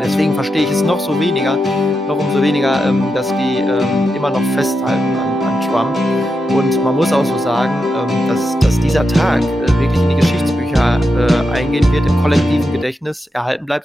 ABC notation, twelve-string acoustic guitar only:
X:1
M:4/4
L:1/8
Q:1/4=112
K:Clyd
V:1 name="Twelve-string acoustic guitar"
[G,,D,G,B,DG] [G,B,DG] [G,,D,G,B,DG] [G,B,DG] [G,B,DG] [G,B,DG] [G,,D,G,B,DG] [G,B,DG] | [G,,D,G,B,DG] [G,B,DG] [G,,D,G,B,DG] [G,B,DG] [G,B,DG] [G,B,DG] [G,,D,G,B,DG] [G,B,DG] | [C,G,CEG] [CEG] [C,G,CEG] [CEG] [G,CEG] [CEG] [C,G,CEG] [CEG] | [C,G,CEG] [CEG] [C,G,CEG] [CEG] [G,CEG] [CEG] [C,G,CEG] [CEG] |
[_B,,D,=F,_B,D_B] [F,B,DB] [B,,D,F,B,DB] [F,B,DB] [F,B,DB] [F,B,DB] [B,,D,F,B,DB] [F,B,DB] | [_B,,D,=F,_B,D_B] [F,B,DB] [B,,D,F,B,DB] [F,B,DB] [F,B,DB] [F,B,DB] [B,,D,F,B,DB] [F,B,DB] |]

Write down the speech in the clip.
Deswegen verstehe ich es noch so weniger, noch umso weniger, ähm, dass die ähm, immer noch festhalten an, an Trump. Und man muss auch so sagen, ähm, dass, dass dieser Tag äh, wirklich in die Geschichtsbücher äh, eingehen wird, im kollektiven Gedächtnis erhalten bleibt.